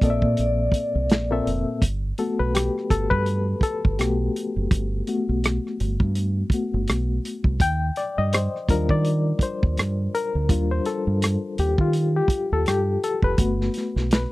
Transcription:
Already playing: reed electric piano A#2 A#3 C4 A4 D5
0.01 fingered electric bass A#1, reed electric piano A#2 A#3 C4 A4 D#5, vibraphone D5, kick, closed hi-hat
0.10 reed electric piano E5
0.22 fingered electric bass A#2, kick
0.37 fingered electric bass A#1, vibraphone D5, closed hi-hat
0.72 kick, closed hi-hat
0.95 fingered electric bass C2
1.10 fingered electric bass A#1, snare, closed hi-hat
1.31 reed electric piano A#2 A#3 C4 A4 E5
1.47 fingered electric bass F1, closed hi-hat
1.82 fingered electric bass G1, kick, closed hi-hat
2.18 reed electric piano A3 B3 F#4 A4, closed hi-hat
2.39 fingered electric bass B1, reed electric piano B4
2.55 reed electric piano G4, cross-stick, closed hi-hat
2.78 cross-stick
2.90 fingered electric bass G1, reed electric piano A4, kick, closed hi-hat
3.10 fingered electric bass G2, reed electric piano B4, kick
3.26 closed hi-hat
3.61 reed electric piano A4, muted fingered electric bass stroke, kick, closed hi-hat
3.85 fingered electric bass G1, kick
3.99 fingered electric bass B1, reed electric piano A3 B3 F#4 G4, cross-stick, closed hi-hat
4.36 closed hi-hat
4.56 fingered electric bass F#1
4.71 fingered electric bass G1, kick, closed hi-hat
5.07 reed electric piano A3 B3 F#4, closed hi-hat
5.29 fingered electric bass B1
5.44 cross-stick, closed hi-hat
5.67 cross-stick
5.80 fingered electric bass G1, closed hi-hat
6.00 fingered electric bass G2, kick
6.15 closed hi-hat
6.50 reed electric piano A3, muted fingered electric bass stroke, kick, closed hi-hat
6.54 reed electric piano B3 F#4
6.74 fingered electric bass G1
6.88 fingered electric bass B1, cross-stick, closed hi-hat
7.25 closed hi-hat
7.44 fingered electric bass C2, kick
7.60 fingered electric bass D#2, reed electric piano G5, kick, closed hi-hat
7.96 reed electric piano D5, cross-stick, closed hi-hat
8.18 fingered electric bass G2, reed electric piano D#5
8.33 reed electric piano C5, cross-stick, closed hi-hat
8.56 cross-stick
8.69 fingered electric bass D#2, reed electric piano G3 D4 F4 A#4, kick, closed hi-hat
8.89 fingered electric bass D#3, reed electric piano D5, kick
9.05 closed hi-hat
9.39 reed electric piano C5, muted fingered electric bass stroke, kick, closed hi-hat
9.63 fingered electric bass D#2, kick
9.77 fingered electric bass G2, cross-stick, closed hi-hat
10.15 reed electric piano A#4, closed hi-hat
10.35 fingered electric bass D2
10.49 fingered electric bass D#2, reed electric piano G3 D4 F4, kick, closed hi-hat
10.71 reed electric piano C5
10.85 reed electric piano A4, cross-stick, closed hi-hat
11.07 fingered electric bass G2
11.22 cross-stick, closed hi-hat
11.58 fingered electric bass D#2, reed electric piano G4, closed hi-hat
11.78 fingered electric bass D#3, reed electric piano F4, kick
11.93 closed hi-hat
12.16 reed electric piano G4
12.28 muted fingered electric bass stroke, kick, closed hi-hat
12.52 fingered electric bass D#2, reed electric piano A4
12.66 fingered electric bass G2, reed electric piano G4, cross-stick, closed hi-hat
13.04 reed electric piano A4, closed hi-hat
13.22 fingered electric bass F1, reed electric piano B4, kick
13.38 fingered electric bass G1, reed electric piano A3 B3 F#4, kick, closed hi-hat
13.61 snare
13.74 snare, closed hi-hat
13.96 fingered electric bass B1, snare
14.11 reed electric piano B4, snare, closed hi-hat

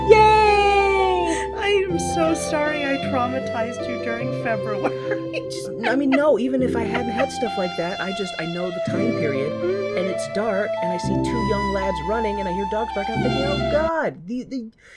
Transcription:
Already playing: grand piano C2 B4, violin A5
0.11 grand piano A4
0.27 grand piano B4
0.45 grand piano G4, violin G5
0.63 grand piano B4
0.80 violin A5
0.98 grand piano B4
1.16 grand piano G4
1.35 grand piano B4
1.53 grand piano A4
1.71 grand piano B4
1.90 grand piano F2, violin G5
2.09 grand piano C5
2.27 grand piano A4, violin D5
2.47 grand piano C5
2.65 grand piano F4, violin F5
2.84 grand piano C5
3.03 grand piano G2, violin E5
3.21 grand piano B4
3.41 grand piano A4
3.61 grand piano B4
3.79 grand piano F4, violin D5
4.00 grand piano B4
4.20 grand piano C3, violin C5
4.41 grand piano C5
4.62 grand piano G4
4.82 grand piano C5
5.04 grand piano E4
5.25 grand piano C5
5.45 grand piano G4
5.64 grand piano C5
5.84 grand piano E4
6.06 grand piano C5
6.27 grand piano G4
6.47 grand piano C5
6.59 grand piano F2 C4 E4
6.65 grand piano G4 A4
6.87 violin G5
7.46 violin F5
8.60 violin E5
8.87 grand piano A2 C4 E4
8.93 grand piano G4 B4, violin D5
9.35 violin C5
9.70 violin D5
10.07 violin E5
10.40 violin E5
10.77 violin A5
11.03 grand piano C2 C4 E4
11.09 grand piano G4 D5
11.29 violin B5
11.82 violin A5
12.90 violin G5
13.15 grand piano C2 A3 F4
13.21 grand piano G4 E5, violin F5
13.60 violin E5

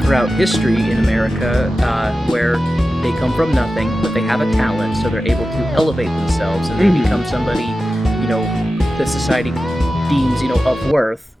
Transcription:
0.02 picked electric bass A1, distorted electric guitar A2 E3 A3, lead electric guitar G#5, kick, closed hi-hat, tambourine
0.28 picked electric bass A1, lead electric guitar F#5, closed hi-hat, tambourine
0.52 picked electric bass A1, lead electric guitar G#5, snare, closed hi-hat, tambourine
0.67 tambourine
0.77 picked electric bass A1, lead electric guitar A5, closed hi-hat, tambourine
0.91 picked electric bass F#1, tambourine
1.03 kick, closed hi-hat, tambourine
1.28 picked electric bass F#1, distorted electric guitar A2 E3 A3, snare, closed hi-hat
1.41 tambourine
1.53 distorted electric guitar A2 E3 A3, kick, closed hi-hat, tambourine
1.78 picked electric bass E1, distorted electric guitar E2 B2 E3, lead electric guitar G#4, kick, closed hi-hat, tambourine
2.04 picked electric bass C#2, closed hi-hat
2.28 snare, closed hi-hat, tambourine
2.41 picked electric bass E2
2.54 distorted electric guitar E2 B2 E3, lead electric guitar B4, closed hi-hat
2.66 tambourine
2.78 lead electric guitar C#5, kick, closed hi-hat
2.91 picked electric bass E2
3.03 lead electric guitar B4, closed hi-hat
3.16 picked electric bass G#1, tambourine
3.28 distorted electric guitar E2 B2 E3, lead electric guitar B4, closed hi-hat
3.53 picked electric bass A1, distorted electric guitar A2 E3 A3, lead electric guitar A4, kick, closed hi-hat, tambourine
3.78 picked electric bass F#1, lead electric guitar C#5, closed hi-hat
4.03 snare, closed hi-hat, tambourine
4.15 picked electric bass A2
4.28 distorted electric guitar A2 E3 A3, lead electric guitar B4, closed hi-hat
4.53 lead electric guitar A4, kick, closed hi-hat
4.67 picked electric bass A2
4.78 closed hi-hat
4.92 picked electric bass F#1, tambourine
5.03 distorted electric guitar A2 E3 A3, closed hi-hat
5.28 picked electric bass E1, distorted electric guitar E2 B2 E3, lead electric guitar E4, kick, closed hi-hat, tambourine
5.53 picked electric bass C#2, closed hi-hat
5.78 snare, closed hi-hat, tambourine
5.92 picked electric bass E2
6.03 distorted electric guitar E2 B2 E3, lead electric guitar G#4, closed hi-hat
6.18 tambourine
6.29 lead electric guitar A4, kick, snare, closed hi-hat
6.42 picked electric bass E2
6.54 lead electric guitar G#4, closed hi-hat
6.68 picked electric bass G#1, tambourine
6.79 distorted electric guitar E2 B2 E3, lead electric guitar G#4, closed hi-hat
7.03 picked electric bass A1, distorted electric guitar A2 E3 A3, lead electric guitar F#4, kick, closed hi-hat, tambourine
7.29 picked electric bass F#1, lead electric guitar A4, closed hi-hat, tambourine
7.54 snare, closed hi-hat, tambourine
7.68 picked electric bass A2
7.79 distorted electric guitar A2 E3 A3, lead electric guitar G#4, closed hi-hat, tambourine
7.93 tambourine
8.05 lead electric guitar F#4, kick, snare, closed hi-hat, tambourine
8.17 picked electric bass A2, tambourine
8.31 snare, closed hi-hat
8.43 picked electric bass A1, tambourine
8.55 distorted electric guitar A2 E3 A3, closed hi-hat, tambourine
8.80 picked electric bass E1, distorted electric guitar E2 B2 E3, lead electric guitar G#4, kick, closed hi-hat, tambourine
9.05 picked electric bass C#2, closed hi-hat
9.30 snare, closed hi-hat, tambourine
9.44 picked electric bass E2
9.55 distorted electric guitar E2 B2 E3, lead electric guitar B4, closed hi-hat
9.68 tambourine
9.80 kick, closed hi-hat
9.94 picked electric bass E2
10.05 closed hi-hat
10.18 picked electric bass G#1, tambourine
10.30 distorted electric guitar E2 B2 E3, closed hi-hat
10.54 picked electric bass A1, distorted electric guitar A2 E3 A3, lead electric guitar C#5, kick, closed hi-hat, tambourine
10.81 picked electric bass F#1, snare, closed hi-hat

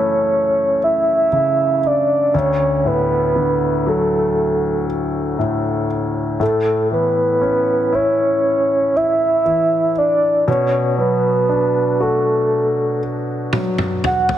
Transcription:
Already playing: grand piano F#2 C#3 E3 A3, soft synth lead C#5
0.84 soft synth lead E5
1.32 grand piano C#3
1.86 soft synth lead D5
2.34 grand piano D2, soft synth lead C#5
2.85 grand piano A2, soft synth lead B4
3.36 grand piano D3
3.86 grand piano F#3, soft synth lead A4
5.39 grand piano A2
6.40 grand piano A2, soft synth lead A4
6.91 grand piano E3, soft synth lead B4
7.41 grand piano C#4
7.92 grand piano E4, soft synth lead C#5
8.96 soft synth lead E5
9.45 grand piano E3
9.98 soft synth lead D5
10.47 grand piano B2, soft synth lead C#5
10.98 grand piano F#3, soft synth lead B4
11.49 grand piano D4
12.00 grand piano F#4, soft synth lead A4
13.53 grand piano F#3, high tom
13.78 mid tom
14.04 soft synth lead F#5, mid tom
14.29 floor tom

